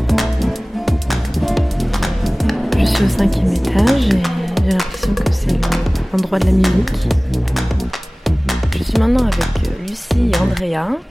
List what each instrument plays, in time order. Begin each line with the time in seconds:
Already playing: wobble bass B1
0.09 kick, closed hi-hat
0.19 clap
0.33 closed hi-hat
0.42 open hi-hat
0.56 closed hi-hat
0.88 wobble bass D#2, kick, open hi-hat
1.02 wobble bass B1, closed hi-hat
1.11 clap
1.25 finger snap, closed hi-hat
1.34 wobble bass D#2, open hi-hat
1.48 wobble bass F#1, closed hi-hat
1.57 kick
1.71 wobble bass E1, closed hi-hat
1.80 open hi-hat
1.94 clap, closed hi-hat
2.03 clap
2.26 open hi-hat
2.40 kick, closed hi-hat
2.49 finger snap
2.72 wobble bass B1, finger snap, kick, open hi-hat
2.86 closed hi-hat
2.96 clap
3.09 closed hi-hat
3.19 wobble bass E1, open hi-hat
3.32 wobble bass B1, closed hi-hat
3.56 wobble bass B1, closed hi-hat
3.65 open hi-hat
3.79 kick, closed hi-hat
3.88 clap
4.02 closed hi-hat
4.11 finger snap, open hi-hat
4.25 clap, closed hi-hat
4.48 closed hi-hat
4.57 kick, open hi-hat
4.71 closed hi-hat
4.80 clap
4.94 cross-stick, closed hi-hat
5.03 wobble bass F#1, cross-stick, open hi-hat
5.17 wobble bass F#1, cross-stick, closed hi-hat
5.26 kick, closed hi-hat
5.40 wobble bass E1
5.49 open hi-hat
5.63 finger snap, clap, closed hi-hat
5.72 clap, closed hi-hat
5.86 kick
5.95 open hi-hat
6.18 closed hi-hat
6.42 wobble bass B1, kick, open hi-hat
6.65 clap, closed hi-hat
6.88 wobble bass E1, finger snap, open hi-hat
7.01 wobble bass B1, closed hi-hat
7.11 kick, closed hi-hat
7.25 wobble bass B1
7.34 open hi-hat
7.48 finger snap, closed hi-hat
7.57 clap, closed hi-hat
7.71 kick
7.80 open hi-hat
7.94 clap
8.03 closed hi-hat
8.26 wobble bass D#2, kick, open hi-hat
8.40 wobble bass B1
8.49 clap, closed hi-hat
8.63 kick
8.72 wobble bass D#2, finger snap, open hi-hat
8.86 wobble bass F#1, closed hi-hat
8.95 kick, closed hi-hat
9.09 wobble bass E1
9.19 open hi-hat
9.33 finger snap, clap, closed hi-hat
9.42 clap, closed hi-hat
9.56 kick
9.65 open hi-hat
9.88 closed hi-hat
10.11 wobble bass B1, kick, open hi-hat
10.34 clap, closed hi-hat
10.57 wobble bass E1, finger snap, open hi-hat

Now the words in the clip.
Je suis au cinquième étage et j'ai l'impression que c'est l'endroit de la musique. Je suis maintenant avec Lucie et Andrea.